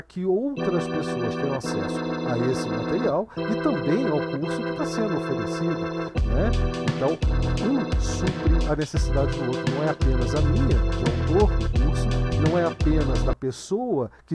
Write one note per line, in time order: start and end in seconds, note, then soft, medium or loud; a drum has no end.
0.57 1.56 E3 medium
0.57 1.56 B3 medium
0.57 1.56 F#4 medium
0.57 1.57 G4 medium
0.57 1.57 D5 medium
1.63 3.09 E3 medium
1.63 3.09 B3 medium
1.63 3.09 D#4 medium
1.63 3.10 F#4 medium
1.63 3.10 A4 medium
1.63 3.10 C5 loud
3.36 4.35 E3 medium
3.36 4.35 E4 medium
3.36 4.36 G4 medium
3.36 4.36 B4 medium
3.36 4.36 C5 loud
4.42 4.76 E3 medium
4.42 4.76 E4 medium
4.42 4.78 G4 medium
4.42 4.78 B4 medium
4.42 4.78 C5 loud
4.77 6.07 E3 medium
4.77 6.08 E4 medium
4.77 6.08 F#4 medium
4.77 6.09 A4 medium
4.77 6.09 C5 medium
6.15 6.62 E1 loud
6.15 7.14 E3 medium
6.15 7.14 B3 medium
6.15 7.14 F#4 medium
6.15 7.15 G4 medium
6.15 7.15 D5 medium
6.15 kick loud
6.15 closed hi-hat medium
6.53 closed hi-hat medium
6.74 closed hi-hat medium
6.88 cross-stick medium
6.88 snare loud
6.88 closed hi-hat medium
7.08 closed hi-hat soft
7.21 7.51 E1 loud
7.21 8.67 E3 medium
7.21 8.67 B3 medium
7.21 8.67 D#4 medium
7.21 8.68 F#4 medium
7.21 8.68 A4 medium
7.21 8.68 C5 loud
7.21 kick medium
7.21 closed hi-hat medium
7.42 closed hi-hat medium
7.57 closed hi-hat loud
7.92 8.21 F#1 medium
7.92 kick medium
7.92 closed hi-hat medium
8.13 closed hi-hat medium
8.27 cross-stick medium
8.27 snare loud
8.27 closed hi-hat loud
8.47 kick medium
8.61 closed hi-hat medium
8.81 closed hi-hat medium
8.94 9.25 E1 loud
8.94 9.93 E3 medium
8.94 9.93 E4 medium
8.94 9.94 G4 medium
8.94 9.94 B4 medium
8.94 9.94 C5 loud
8.94 kick loud
8.94 closed hi-hat medium
9.17 closed hi-hat soft
9.32 closed hi-hat medium
9.53 closed hi-hat medium
9.67 cross-stick medium
9.67 snare loud
9.67 closed hi-hat medium
9.87 closed hi-hat soft
10.00 10.30 G1 medium
10.00 10.34 E3 loud
10.00 10.34 E4 medium
10.00 10.36 G4 medium
10.00 10.36 B4 medium
10.00 10.36 C5 loud
10.00 kick medium
10.00 closed hi-hat medium
10.21 closed hi-hat medium
10.35 10.64 E1 loud
10.35 11.65 E3 medium
10.35 11.66 E4 medium
10.35 11.66 F#4 medium
10.35 11.67 A4 medium
10.35 11.67 C5 medium
10.35 closed hi-hat loud
10.56 closed hi-hat soft
10.71 11.00 F#1 medium
10.71 kick medium
10.71 closed hi-hat medium
10.92 closed hi-hat medium
11.06 11.34 E1 medium
11.06 cross-stick medium
11.06 snare loud
11.06 closed hi-hat loud
11.27 closed hi-hat soft
11.40 11.69 D#1 medium
11.40 kick medium
11.40 closed hi-hat medium
11.61 closed hi-hat medium
11.73 12.20 E1 medium
11.73 12.72 E3 medium
11.73 12.72 B3 medium
11.73 12.73 F#4 medium
11.73 12.73 G4 medium
11.73 12.73 D5 medium
11.73 kick loud
11.73 closed hi-hat medium
12.11 closed hi-hat medium
12.31 12.43 G1 medium
12.31 closed hi-hat medium
12.46 cross-stick medium
12.46 snare loud
12.46 closed hi-hat medium
12.66 closed hi-hat soft
12.79 13.33 E1 loud
12.79 13.33 E3 medium
12.79 13.33 B3 medium
12.79 13.33 D#4 medium
12.79 13.33 F#4 medium
12.79 13.33 A4 medium
12.79 13.33 C5 loud
12.79 kick medium
12.79 closed hi-hat medium
13.01 closed hi-hat medium
13.15 closed hi-hat loud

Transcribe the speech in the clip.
que outras pessoas tenham acesso a esse material e também ao curso que está sendo oferecido. Né? Então, um supre a necessidade do outro. Não é apenas a minha, de autor do curso, não é apenas da pessoa que